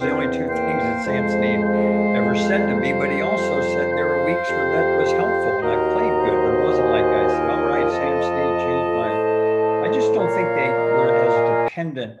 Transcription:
Already playing: E2 C4 A#4 C5 G5
0.48 A#3 A#4 C5 G5
1.06 F2 G#3 C5 F5
1.64 C5 F5
2.22 F2
2.79 G3 C5 F5
3.37 F2
3.91 C5 F5
4.49 F2 G4
5.04 C5 F5
5.62 D#2 F#4 A#4 D#5 A#5
6.20 C5
6.76 C5 G#5
7.33 F4 A#4
7.89 F2 A4 A5
9.04 A2 A4 C5
9.61 C5
10.19 A#2 A#4 C#5 F5 A#5
10.78 D#5
11.36 G#5

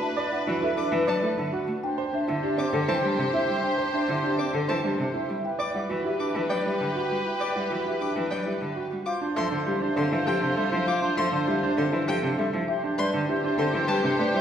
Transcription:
Already playing: D4 B4
0.01 E4 A5
0.17 D5
0.32 E4 F#5
0.47 E3 F#4
0.62 E4 A4
0.77 D4 D6
0.92 E3 B4
1.07 F#3 D5 A5
1.23 A3 E4 A4
1.38 D3
1.53 F#4 F#5
1.68 A3
1.83 D4 G4 C5 G5
1.98 C5
2.13 D4 E5
2.28 D3 E4
2.43 D4 G4
2.58 C4 D6
2.73 D3 A4
2.88 E3 C5 A5
3.03 G3 D4 G4
3.18 C3
3.33 E4 E5
3.49 G3
3.63 D4 G5
3.78 C5
3.94 D4 E5
4.08 D3 E4
4.24 D4 G4
4.38 C4 D6
4.54 D3 A4
4.68 E3 C5 A5
4.84 G3 D4 G4
4.98 C3
5.14 E4 E5
5.29 G3
5.44 E4 G4 B4 G5
5.59 D5 D6
5.74 G3 E4 F#5
5.89 E3 F#4
6.05 E4 G4
6.19 D4 D6
6.35 E3 B4
6.50 F#3 D5 G5
6.65 G3 E4 G4
6.80 D3
6.95 F#4 F#5
7.10 G3
7.25 E4 G5
7.40 D5 D6
7.55 G3 E4 F#5
7.70 E3 F#4
7.85 E4 G4
8.01 D4 D6
8.15 E3 B4
8.31 F#3 D5 G5
8.46 G3 E4 G4
8.61 D3
8.76 F#4 F#5
8.91 G3
9.06 F4 C5 F5 D6
9.21 D4 C5
9.35 F3 A4 C5 E5 C6
9.51 D3 D4 C5
9.66 G3 E4 G4 C5
9.81 D4 C5
9.96 D3 C4 A4 C5 C6
10.11 E3 E4 C5
10.26 F3 G4 A4 C5 G5
10.41 C3 D4 C5
10.56 G3 A4 C5 E5
10.72 F3 E4 C5
10.87 F4 C5 F5 D6
11.02 D4 C5
11.17 F3 A4 C5 E5 C6
11.32 D3 D4 C5
11.47 G3 E4 G4 C5
11.63 D4 C5
11.77 D3 C4 A4 C5 C6
11.93 E3 E4 C5
12.07 F3 G4 A4 C5 G5
12.22 C3 D4 C5
12.38 G3 A4 C5 E5
12.53 F3 E4
12.68 G4 C5 E5
12.83 D4 C5
12.98 G3 B4 C5 D5 C6
13.13 D3 D4 C5
13.29 E4 G4 C5
13.44 D4 C5
13.58 D3 C4 A4 C5 C6
13.74 E3 C5
13.88 G3 G4 B4 C5 A5
14.03 C3 D4 C5
14.18 A3 B4 C5 D5
14.34 G3 E4 C5

